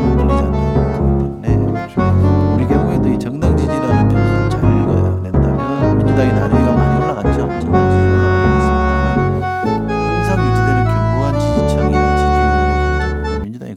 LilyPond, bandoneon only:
\new Staff \with { instrumentName = "Bandoneon" } { \time 4/4 \key fis \minor \tempo 4 = 125 <a a'>16 <b b'>16 <cis' cis''>8 <a a'>4 r4. <eis eis'>8 | <fis fis'>8 <d d'>8. <e e'>16 <fis fis'>8 r4. <dis dis'>8 | <gis gis'>8 <eis eis'>8. <fis fis'>16 <gis gis'>8 r4. <cis cis'>8 | <dis dis'>8 <bis, bis>8. <cis cis'>16 <dis dis'>8 <fis fis'>8 <fis fis'>8 <gis gis'>8 <eis eis'>8 |
<fis fis'>2. <fis' fis''>8 <fis' fis''>8 | \key a \major <a' a''>8 <gis' gis''>4 <fis' fis''>4 <e' e''>4 <d' d''>8~ | <d' d''>8 <fis' fis''>16 <fis' fis''>2~ <fis' fis''>16 <a' a''>8 <a' a''>8 | }